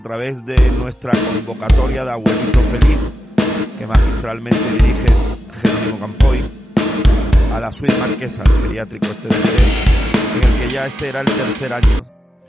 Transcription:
0.57 kick, open hi-hat
1.13 snare, open hi-hat
1.69 kick, open hi-hat
2.26 snare, open hi-hat
2.54 kick
2.81 kick, open hi-hat
3.38 snare, open hi-hat
3.95 kick, open hi-hat
4.51 snare, open hi-hat
4.79 kick
5.08 kick, open hi-hat
5.65 snare, open hi-hat
6.20 kick, open hi-hat
6.77 snare, open hi-hat
7.05 kick
7.32 kick, open hi-hat
7.88 snare, open hi-hat
8.45 kick, open hi-hat
9.02 snare
9.30 snare
9.44 snare
9.58 kick, crash
9.86 kick, ride
10.14 snare, ride
10.43 kick, ride
10.70 ride
10.99 ride
11.27 snare, ride
11.55 ride
11.83 kick, ride

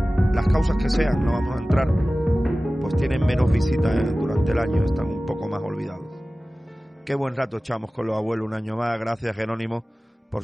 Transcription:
Already playing: F#1 F#3 G#3 A#3 C#4 F#4 A#4
0.00 F#4 F5
0.18 F#1 F#3 F#5, kick, closed hi-hat
0.37 G#3 C#6, closed hi-hat
0.46 F#1, kick
0.55 F#3 A#5, closed hi-hat
0.75 A#3, closed hi-hat
0.84 F1 F#5
0.94 F#3, finger snap, snare, closed hi-hat
0.98 F#1
1.13 C#2 C#4 G#5, kick, closed hi-hat
1.22 snare
1.31 F#3 A#5
1.51 F#4
1.70 D#3 D#5, kick, closed hi-hat
1.89 F#3 C#5, kick, closed hi-hat
1.98 snare
2.07 D#3 A#4, closed hi-hat
2.27 A#3, kick, closed hi-hat
2.36 F#4
2.46 D#3, finger snap, snare, closed hi-hat
2.65 C#4 G#4, closed hi-hat
2.83 D#3 A#4, closed hi-hat
2.93 kick
3.02 D#4 C#5, closed hi-hat
3.21 D#3 D#5, kick, closed hi-hat
3.40 F#3 C#5, kick, closed hi-hat
3.50 kick
3.59 D#3 A#4, closed hi-hat
3.66 closed hi-hat
3.72 closed hi-hat
3.78 A#3, kick, closed hi-hat
3.88 F#4, finger snap, snare
3.97 D#3, finger snap, snare, closed hi-hat
4.16 C#4 G#4, closed hi-hat
4.35 D#3 A#4, kick, closed hi-hat
4.54 D#4, closed hi-hat
4.67 D#3
4.71 F#3 A#3 A#4, kick, crash
4.79 C#4

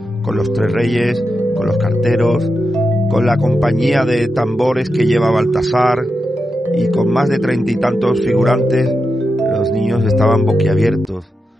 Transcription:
0.05 A2
0.23 G3
0.31 G4
0.40 C4
0.46 B4
0.58 E3 A4
0.78 C4
0.95 G3
1.12 A3 B4
1.27 G3 A4
1.39 B4
1.50 E3
1.56 D5
1.68 A2 C5
1.87 F#4
1.94 B4
2.05 E4
2.10 C5
2.21 E3 D5
2.40 E4
2.56 F#4
2.74 A2 E5
2.92 G3
3.09 G3 E4
3.27 D3
3.41 F#4 C5
3.52 A4
3.61 E4
3.80 D4 B4
3.99 E4
4.17 F#4
4.35 G4 A4
4.54 F#4
4.72 F#3
4.87 D3 E3 E4
4.92 F#4
4.99 F#4
5.06 F#4
5.15 F#4
5.23 F#4
5.30 F#4
5.39 F#4
5.45 F#4
5.53 F#4
5.60 F#4
5.68 F#4
5.80 G4
5.95 A4
6.09 B4
6.23 C5
6.37 D5
6.53 C5
6.65 F3 B4
6.81 G3 A4
6.94 G4
7.03 E4
7.21 G3 A4
7.40 E4
7.58 G3
7.76 A3 B4
7.90 G3 A4
8.02 G4
8.10 E4
8.17 A4
8.29 C3 B4
8.43 D5
8.48 G4
8.59 C5
8.67 E4
8.86 C4 D5
9.04 E4
9.21 G4
9.39 A4 E5
9.57 G4
9.75 G3
9.94 G#2
10.09 C4 C5
10.21 G#4
10.31 F#4
10.50 D#3 A#4
10.67 F#4
10.86 C4

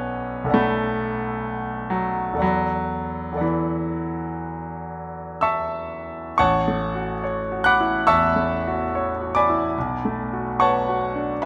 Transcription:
Already playing: B1 B3 C#4 A4 D5 F#5 B5
0.44 B1 A4
0.49 D5 F#5 B5
0.54 A3
1.90 F#3
2.33 E2 A4 D5
2.39 F#3 F#5 B5
3.32 E2 A4
3.37 D5 F#5
3.41 E3 B5
5.41 E5 A5 C#6 E6
6.38 A1 C#5 F#5 A5 C#6
6.68 A3
6.95 F#4
7.24 C#5
7.52 F#4
7.64 F#5 B5 D6 F#6
7.81 E4
8.07 E2 E5 A5 C#6 E6
8.36 A3
8.68 F#4
8.95 C#5
9.22 F#4
9.35 D5 G#5 B5 D6
9.50 E4
9.78 B1
10.05 A3
10.33 F#4
10.60 B4 C#5 F#5 A5 C#6
10.89 F#4
11.15 D4
11.42 B5

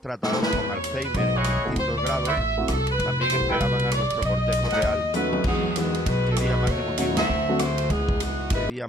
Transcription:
0.23 A4, snare
0.32 snare
0.43 B4, snare
0.52 E2, kick, ride
0.74 C#5
0.84 hi-hat pedal, ride
1.02 B4, ride
1.14 B1 G#3 B3 D#4 F#4 D#5, kick, ride
1.35 E4 G#4 C#5 D#5 F#5
1.44 cross-stick, hi-hat pedal, ride
1.57 E2
1.65 D#2 A3 C4 E4 F#4
1.76 D2 C5, kick, ride
1.98 D5
2.06 hi-hat pedal, ride
2.25 E4 C5 D5 E5 F#5, ride
2.37 A1 E5, kick
2.57 A3 C4 E4 F#4
2.68 C2 A4, cross-stick, hi-hat pedal, ride
2.87 ride
2.91 B4
2.99 F1, kick, ride
3.20 C5
3.30 A3 B3 E4 G4, hi-hat pedal, ride
3.41 B1
3.49 C2 E4 A4 B4 G5
3.60 C2, kick, ride
3.79 ride
3.91 D5, cross-stick, hi-hat pedal, ride
4.10 muted upright bass stroke, ride
4.22 B1, kick, ride
4.26 D#5
4.52 hi-hat pedal, ride
4.63 snare
4.70 D#4 A4 B4 F#5, muted upright bass stroke, snare, ride
4.82 D#2, kick, ride
5.13 A3 C#4 D#4 F#4 B4, hi-hat pedal, high tom
5.33 high tom
5.44 E2 E3 F#3 G#3 B3 D#4 F#4 G#4, kick, crash
5.76 D#3 E3 G#3 B3 D#4 F#4, hi-hat pedal, ride
5.94 ride
6.06 B1 G#3 D#4 F#4 B4, kick, ride
6.32 A4
6.36 G#3 D#4 F#4 B4, cross-stick, hi-hat pedal, ride
6.67 D#2 A3 D#4 F#4 C#5, kick, ride
6.97 F#3 A3 C#4 D#4 F#4 C#5, hi-hat pedal, ride
7.17 C4 F#4 A4 E5, snare, ride
7.29 D2
7.49 F#3 A3 C4 D4 F#4
7.59 A3 E4 F#4 C5, cross-stick, hi-hat pedal, ride
7.78 ride
7.90 C#2 E3 B3 D#4 G#4, kick, ride
8.09 kick
8.20 E3 B3 D#4 F#4, hi-hat pedal, ride
8.50 G#1 G#3 D#4 E4 B4, kick, ride

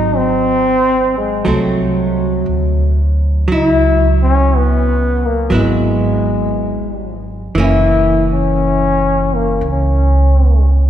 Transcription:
Already playing: G#1 F#3 C4 D#4
0.16 C4
1.17 G#3
1.45 C2 F#3 A3 C4
1.51 F#3
2.46 D2
3.48 C#2 F#3
3.52 E4
4.23 C#4
4.56 B3
5.25 A#3
5.50 G#1 F#3 B3 E4
5.57 G#3
7.55 F#1 E3 A#3
7.59 C#4 E4
8.32 C#4
9.35 A#3
9.61 C#2
9.71 C#4

